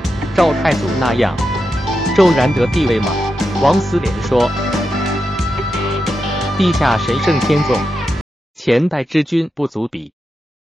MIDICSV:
0, 0, Header, 1, 7, 480
1, 0, Start_track
1, 0, Key_signature, 1, "major"
1, 0, Tempo, 668896
1, 35, Time_signature, 4, 2, 24, 8
1, 5892, End_track
2, 0, Start_track
2, 0, Title_t, "Lead electric guitar"
2, 0, Program_c, 0, 29
2, 1011, Note_on_c, 0, 71, 100
2, 1120, Note_off_c, 0, 71, 0
2, 1136, Note_on_c, 0, 76, 77
2, 1243, Note_off_c, 0, 76, 0
2, 1272, Note_on_c, 0, 79, 96
2, 1387, Note_off_c, 0, 79, 0
2, 1387, Note_on_c, 0, 81, 87
2, 1488, Note_off_c, 0, 81, 0
2, 1497, Note_on_c, 0, 83, 99
2, 1720, Note_off_c, 0, 83, 0
2, 1738, Note_on_c, 0, 86, 100
2, 2659, Note_off_c, 0, 86, 0
2, 3163, Note_on_c, 0, 76, 99
2, 3392, Note_off_c, 0, 76, 0
2, 3406, Note_on_c, 0, 74, 81
2, 3518, Note_off_c, 0, 74, 0
2, 3533, Note_on_c, 0, 76, 91
2, 4339, Note_off_c, 0, 76, 0
2, 4379, Note_on_c, 0, 74, 111
2, 5778, Note_off_c, 0, 74, 0
2, 5892, End_track
3, 0, Start_track
3, 0, Title_t, "Overdriven electric guitar"
3, 0, Program_c, 1, 29
3, 272, Note_on_c, 1, 52, 83
3, 277, Note_on_c, 1, 60, 83
3, 279, Note_on_c, 1, 64, 103
3, 279, Note_on_c, 1, 69, 86
3, 430, Note_off_c, 1, 52, 0
3, 433, Note_off_c, 1, 60, 0
3, 433, Note_off_c, 1, 64, 0
3, 434, Note_off_c, 1, 69, 0
3, 631, Note_on_c, 1, 64, 66
3, 631, Note_on_c, 1, 69, 78
3, 637, Note_on_c, 1, 52, 60
3, 637, Note_on_c, 1, 60, 78
3, 789, Note_off_c, 1, 69, 0
3, 790, Note_off_c, 1, 64, 0
3, 792, Note_off_c, 1, 60, 0
3, 793, Note_off_c, 1, 52, 0
3, 1345, Note_on_c, 1, 64, 74
3, 1345, Note_on_c, 1, 69, 78
3, 1353, Note_on_c, 1, 60, 68
3, 1354, Note_on_c, 1, 52, 64
3, 1507, Note_off_c, 1, 64, 0
3, 1507, Note_off_c, 1, 69, 0
3, 1510, Note_off_c, 1, 60, 0
3, 1511, Note_off_c, 1, 52, 0
3, 1583, Note_on_c, 1, 69, 80
3, 1589, Note_on_c, 1, 60, 73
3, 1591, Note_on_c, 1, 64, 78
3, 1594, Note_on_c, 1, 52, 82
3, 1746, Note_off_c, 1, 69, 0
3, 1749, Note_off_c, 1, 60, 0
3, 1749, Note_off_c, 1, 64, 0
3, 1751, Note_off_c, 1, 52, 0
3, 2177, Note_on_c, 1, 55, 76
3, 2177, Note_on_c, 1, 59, 89
3, 2180, Note_on_c, 1, 62, 88
3, 2188, Note_on_c, 1, 67, 86
3, 2342, Note_off_c, 1, 55, 0
3, 2343, Note_off_c, 1, 59, 0
3, 2344, Note_off_c, 1, 62, 0
3, 2348, Note_off_c, 1, 67, 0
3, 2550, Note_on_c, 1, 67, 76
3, 2553, Note_on_c, 1, 62, 70
3, 2554, Note_on_c, 1, 59, 72
3, 2556, Note_on_c, 1, 55, 62
3, 2709, Note_off_c, 1, 67, 0
3, 2711, Note_off_c, 1, 59, 0
3, 2711, Note_off_c, 1, 62, 0
3, 2712, Note_off_c, 1, 55, 0
3, 3280, Note_on_c, 1, 67, 75
3, 3289, Note_on_c, 1, 62, 78
3, 3291, Note_on_c, 1, 59, 66
3, 3292, Note_on_c, 1, 55, 62
3, 3434, Note_off_c, 1, 67, 0
3, 3439, Note_off_c, 1, 59, 0
3, 3439, Note_off_c, 1, 62, 0
3, 3440, Note_off_c, 1, 55, 0
3, 3529, Note_on_c, 1, 67, 92
3, 3534, Note_on_c, 1, 59, 73
3, 3538, Note_on_c, 1, 62, 77
3, 3539, Note_on_c, 1, 55, 68
3, 3678, Note_off_c, 1, 67, 0
3, 3681, Note_off_c, 1, 59, 0
3, 3683, Note_off_c, 1, 55, 0
3, 3683, Note_off_c, 1, 62, 0
3, 4119, Note_on_c, 1, 55, 92
3, 4123, Note_on_c, 1, 62, 93
3, 4124, Note_on_c, 1, 59, 87
3, 4124, Note_on_c, 1, 67, 96
3, 4273, Note_off_c, 1, 55, 0
3, 4275, Note_off_c, 1, 62, 0
3, 4276, Note_off_c, 1, 59, 0
3, 4276, Note_off_c, 1, 67, 0
3, 4474, Note_on_c, 1, 67, 83
3, 4478, Note_on_c, 1, 62, 70
3, 4479, Note_on_c, 1, 55, 74
3, 4479, Note_on_c, 1, 59, 64
3, 4631, Note_off_c, 1, 67, 0
3, 4633, Note_off_c, 1, 55, 0
3, 4633, Note_off_c, 1, 59, 0
3, 4633, Note_off_c, 1, 62, 0
3, 5192, Note_on_c, 1, 67, 73
3, 5194, Note_on_c, 1, 62, 79
3, 5200, Note_on_c, 1, 59, 71
3, 5204, Note_on_c, 1, 55, 62
3, 5349, Note_off_c, 1, 67, 0
3, 5351, Note_off_c, 1, 62, 0
3, 5354, Note_off_c, 1, 59, 0
3, 5355, Note_off_c, 1, 55, 0
3, 5429, Note_on_c, 1, 67, 91
3, 5437, Note_on_c, 1, 62, 83
3, 5439, Note_on_c, 1, 59, 81
3, 5444, Note_on_c, 1, 55, 67
3, 5588, Note_off_c, 1, 67, 0
3, 5592, Note_off_c, 1, 62, 0
3, 5593, Note_off_c, 1, 59, 0
3, 5595, Note_off_c, 1, 55, 0
3, 5892, End_track
4, 0, Start_track
4, 0, Title_t, "Transistor combo organ"
4, 0, Program_c, 2, 18
4, 0, Note_on_c, 2, 57, 67
4, 0, Note_on_c, 2, 60, 64
4, 0, Note_on_c, 2, 64, 68
4, 0, Note_on_c, 2, 67, 68
4, 1927, Note_off_c, 2, 64, 0
4, 1928, Note_off_c, 2, 57, 0
4, 1928, Note_off_c, 2, 60, 0
4, 1930, Note_off_c, 2, 67, 0
4, 1942, Note_on_c, 2, 67, 78
4, 1949, Note_on_c, 2, 55, 66
4, 1949, Note_on_c, 2, 62, 61
4, 1951, Note_on_c, 2, 59, 62
4, 5759, Note_off_c, 2, 67, 0
4, 5763, Note_off_c, 2, 55, 0
4, 5763, Note_off_c, 2, 62, 0
4, 5764, Note_off_c, 2, 59, 0
4, 5800, Note_on_c, 2, 60, 61
4, 5805, Note_on_c, 2, 57, 70
4, 5805, Note_on_c, 2, 67, 75
4, 5807, Note_on_c, 2, 64, 58
4, 5892, Note_off_c, 2, 57, 0
4, 5892, Note_off_c, 2, 60, 0
4, 5892, Note_off_c, 2, 64, 0
4, 5892, Note_off_c, 2, 67, 0
4, 5892, End_track
5, 0, Start_track
5, 0, Title_t, "Fingered electric bass"
5, 0, Program_c, 3, 33
5, 34, Note_on_c, 3, 31, 96
5, 249, Note_off_c, 3, 31, 0
5, 277, Note_on_c, 3, 31, 87
5, 491, Note_off_c, 3, 31, 0
5, 513, Note_on_c, 3, 31, 92
5, 729, Note_off_c, 3, 31, 0
5, 754, Note_on_c, 3, 31, 86
5, 969, Note_off_c, 3, 31, 0
5, 996, Note_on_c, 3, 31, 91
5, 1210, Note_off_c, 3, 31, 0
5, 1236, Note_on_c, 3, 31, 90
5, 1451, Note_off_c, 3, 31, 0
5, 1480, Note_on_c, 3, 31, 90
5, 1693, Note_off_c, 3, 31, 0
5, 1713, Note_on_c, 3, 31, 89
5, 1929, Note_off_c, 3, 31, 0
5, 1958, Note_on_c, 3, 31, 96
5, 2172, Note_off_c, 3, 31, 0
5, 2202, Note_on_c, 3, 31, 86
5, 2414, Note_off_c, 3, 31, 0
5, 2440, Note_on_c, 3, 31, 94
5, 2867, Note_off_c, 3, 31, 0
5, 2909, Note_on_c, 3, 31, 100
5, 3126, Note_off_c, 3, 31, 0
5, 3161, Note_on_c, 3, 31, 89
5, 3373, Note_off_c, 3, 31, 0
5, 3393, Note_on_c, 3, 31, 93
5, 3823, Note_off_c, 3, 31, 0
5, 3870, Note_on_c, 3, 31, 88
5, 4087, Note_off_c, 3, 31, 0
5, 4114, Note_on_c, 3, 31, 91
5, 4329, Note_off_c, 3, 31, 0
5, 4363, Note_on_c, 3, 31, 89
5, 4574, Note_off_c, 3, 31, 0
5, 4605, Note_on_c, 3, 31, 98
5, 4815, Note_off_c, 3, 31, 0
5, 4841, Note_on_c, 3, 31, 92
5, 5053, Note_off_c, 3, 31, 0
5, 5079, Note_on_c, 3, 31, 96
5, 5292, Note_off_c, 3, 31, 0
5, 5318, Note_on_c, 3, 31, 86
5, 5531, Note_off_c, 3, 31, 0
5, 5568, Note_on_c, 3, 31, 93
5, 5777, Note_off_c, 3, 31, 0
5, 5801, Note_on_c, 3, 31, 87
5, 5892, Note_off_c, 3, 31, 0
5, 5892, End_track
6, 0, Start_track
6, 0, Title_t, "Muted overdriven electric guitar strokes"
6, 160, Note_on_c, 9, 29, 46
6, 232, Note_off_c, 9, 29, 0
6, 508, Note_on_c, 9, 29, 49
6, 580, Note_off_c, 9, 29, 0
6, 994, Note_on_c, 9, 29, 50
6, 1066, Note_off_c, 9, 29, 0
6, 1114, Note_on_c, 9, 29, 45
6, 1186, Note_off_c, 9, 29, 0
6, 2061, Note_on_c, 9, 29, 46
6, 2132, Note_off_c, 9, 29, 0
6, 2429, Note_on_c, 9, 29, 49
6, 2500, Note_off_c, 9, 29, 0
6, 2926, Note_on_c, 9, 29, 50
6, 2997, Note_off_c, 9, 29, 0
6, 3045, Note_on_c, 9, 29, 48
6, 3117, Note_off_c, 9, 29, 0
6, 4004, Note_on_c, 9, 29, 43
6, 4076, Note_off_c, 9, 29, 0
6, 4367, Note_on_c, 9, 29, 51
6, 4438, Note_off_c, 9, 29, 0
6, 4839, Note_on_c, 9, 29, 45
6, 4910, Note_off_c, 9, 29, 0
6, 4961, Note_on_c, 9, 29, 50
6, 5033, Note_off_c, 9, 29, 0
6, 5892, End_track
7, 0, Start_track
7, 0, Title_t, "Drums"
7, 32, Note_on_c, 9, 36, 114
7, 33, Note_on_c, 9, 51, 100
7, 36, Note_on_c, 9, 70, 105
7, 104, Note_off_c, 9, 36, 0
7, 105, Note_off_c, 9, 51, 0
7, 108, Note_off_c, 9, 70, 0
7, 159, Note_on_c, 9, 70, 30
7, 231, Note_off_c, 9, 70, 0
7, 272, Note_on_c, 9, 51, 68
7, 277, Note_on_c, 9, 70, 76
7, 344, Note_off_c, 9, 51, 0
7, 349, Note_off_c, 9, 70, 0
7, 511, Note_on_c, 9, 51, 101
7, 511, Note_on_c, 9, 70, 101
7, 520, Note_on_c, 9, 38, 116
7, 583, Note_off_c, 9, 51, 0
7, 583, Note_off_c, 9, 70, 0
7, 592, Note_off_c, 9, 38, 0
7, 635, Note_on_c, 9, 70, 31
7, 707, Note_off_c, 9, 70, 0
7, 754, Note_on_c, 9, 51, 63
7, 754, Note_on_c, 9, 70, 68
7, 826, Note_off_c, 9, 51, 0
7, 826, Note_off_c, 9, 70, 0
7, 877, Note_on_c, 9, 70, 28
7, 948, Note_off_c, 9, 70, 0
7, 992, Note_on_c, 9, 51, 91
7, 993, Note_on_c, 9, 36, 104
7, 995, Note_on_c, 9, 70, 99
7, 1064, Note_off_c, 9, 51, 0
7, 1065, Note_off_c, 9, 36, 0
7, 1066, Note_off_c, 9, 70, 0
7, 1125, Note_on_c, 9, 70, 32
7, 1197, Note_off_c, 9, 70, 0
7, 1233, Note_on_c, 9, 36, 70
7, 1235, Note_on_c, 9, 51, 62
7, 1240, Note_on_c, 9, 70, 71
7, 1305, Note_off_c, 9, 36, 0
7, 1306, Note_off_c, 9, 51, 0
7, 1312, Note_off_c, 9, 70, 0
7, 1473, Note_on_c, 9, 70, 98
7, 1478, Note_on_c, 9, 48, 59
7, 1544, Note_off_c, 9, 70, 0
7, 1550, Note_off_c, 9, 48, 0
7, 1600, Note_on_c, 9, 70, 27
7, 1612, Note_on_c, 9, 38, 66
7, 1672, Note_off_c, 9, 70, 0
7, 1683, Note_off_c, 9, 38, 0
7, 1726, Note_on_c, 9, 45, 84
7, 1726, Note_on_c, 9, 70, 76
7, 1798, Note_off_c, 9, 45, 0
7, 1798, Note_off_c, 9, 70, 0
7, 1841, Note_on_c, 9, 43, 85
7, 1913, Note_off_c, 9, 43, 0
7, 1955, Note_on_c, 9, 36, 103
7, 1961, Note_on_c, 9, 51, 92
7, 1962, Note_on_c, 9, 70, 97
7, 2027, Note_off_c, 9, 36, 0
7, 2033, Note_off_c, 9, 51, 0
7, 2034, Note_off_c, 9, 70, 0
7, 2085, Note_on_c, 9, 70, 30
7, 2156, Note_off_c, 9, 70, 0
7, 2200, Note_on_c, 9, 70, 74
7, 2201, Note_on_c, 9, 51, 71
7, 2272, Note_off_c, 9, 51, 0
7, 2272, Note_off_c, 9, 70, 0
7, 2324, Note_on_c, 9, 70, 31
7, 2395, Note_off_c, 9, 70, 0
7, 2437, Note_on_c, 9, 51, 89
7, 2443, Note_on_c, 9, 70, 97
7, 2446, Note_on_c, 9, 38, 112
7, 2509, Note_off_c, 9, 51, 0
7, 2514, Note_off_c, 9, 70, 0
7, 2518, Note_off_c, 9, 38, 0
7, 2674, Note_on_c, 9, 70, 73
7, 2679, Note_on_c, 9, 51, 55
7, 2746, Note_off_c, 9, 70, 0
7, 2751, Note_off_c, 9, 51, 0
7, 2798, Note_on_c, 9, 70, 27
7, 2870, Note_off_c, 9, 70, 0
7, 2909, Note_on_c, 9, 70, 101
7, 2911, Note_on_c, 9, 36, 98
7, 2913, Note_on_c, 9, 51, 85
7, 2980, Note_off_c, 9, 70, 0
7, 2982, Note_off_c, 9, 36, 0
7, 2985, Note_off_c, 9, 51, 0
7, 3035, Note_on_c, 9, 70, 30
7, 3107, Note_off_c, 9, 70, 0
7, 3155, Note_on_c, 9, 70, 66
7, 3156, Note_on_c, 9, 51, 64
7, 3227, Note_off_c, 9, 70, 0
7, 3228, Note_off_c, 9, 51, 0
7, 3391, Note_on_c, 9, 51, 85
7, 3398, Note_on_c, 9, 70, 99
7, 3400, Note_on_c, 9, 38, 106
7, 3463, Note_off_c, 9, 51, 0
7, 3470, Note_off_c, 9, 70, 0
7, 3472, Note_off_c, 9, 38, 0
7, 3519, Note_on_c, 9, 70, 28
7, 3590, Note_off_c, 9, 70, 0
7, 3629, Note_on_c, 9, 51, 74
7, 3641, Note_on_c, 9, 70, 76
7, 3701, Note_off_c, 9, 51, 0
7, 3713, Note_off_c, 9, 70, 0
7, 3865, Note_on_c, 9, 51, 87
7, 3870, Note_on_c, 9, 36, 121
7, 3878, Note_on_c, 9, 70, 103
7, 3937, Note_off_c, 9, 51, 0
7, 3941, Note_off_c, 9, 36, 0
7, 3949, Note_off_c, 9, 70, 0
7, 4111, Note_on_c, 9, 51, 69
7, 4114, Note_on_c, 9, 70, 67
7, 4183, Note_off_c, 9, 51, 0
7, 4186, Note_off_c, 9, 70, 0
7, 4238, Note_on_c, 9, 70, 30
7, 4309, Note_off_c, 9, 70, 0
7, 4351, Note_on_c, 9, 51, 99
7, 4354, Note_on_c, 9, 70, 101
7, 4359, Note_on_c, 9, 38, 107
7, 4422, Note_off_c, 9, 51, 0
7, 4426, Note_off_c, 9, 70, 0
7, 4431, Note_off_c, 9, 38, 0
7, 4597, Note_on_c, 9, 70, 77
7, 4599, Note_on_c, 9, 51, 66
7, 4669, Note_off_c, 9, 70, 0
7, 4670, Note_off_c, 9, 51, 0
7, 4719, Note_on_c, 9, 70, 29
7, 4791, Note_off_c, 9, 70, 0
7, 4832, Note_on_c, 9, 70, 104
7, 4837, Note_on_c, 9, 36, 104
7, 4842, Note_on_c, 9, 51, 91
7, 4904, Note_off_c, 9, 70, 0
7, 4909, Note_off_c, 9, 36, 0
7, 4914, Note_off_c, 9, 51, 0
7, 4959, Note_on_c, 9, 70, 32
7, 5031, Note_off_c, 9, 70, 0
7, 5076, Note_on_c, 9, 70, 73
7, 5083, Note_on_c, 9, 51, 67
7, 5148, Note_off_c, 9, 70, 0
7, 5154, Note_off_c, 9, 51, 0
7, 5315, Note_on_c, 9, 70, 113
7, 5321, Note_on_c, 9, 51, 102
7, 5330, Note_on_c, 9, 38, 105
7, 5387, Note_off_c, 9, 70, 0
7, 5393, Note_off_c, 9, 51, 0
7, 5401, Note_off_c, 9, 38, 0
7, 5435, Note_on_c, 9, 70, 31
7, 5507, Note_off_c, 9, 70, 0
7, 5557, Note_on_c, 9, 51, 77
7, 5557, Note_on_c, 9, 70, 82
7, 5629, Note_off_c, 9, 51, 0
7, 5629, Note_off_c, 9, 70, 0
7, 5796, Note_on_c, 9, 51, 100
7, 5797, Note_on_c, 9, 70, 107
7, 5799, Note_on_c, 9, 36, 115
7, 5868, Note_off_c, 9, 51, 0
7, 5869, Note_off_c, 9, 70, 0
7, 5871, Note_off_c, 9, 36, 0
7, 5892, End_track
0, 0, End_of_file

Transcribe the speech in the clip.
赵太祖那样骤然得地位吗？”王思廉说：“陛下神圣天纵，前代之君不足比。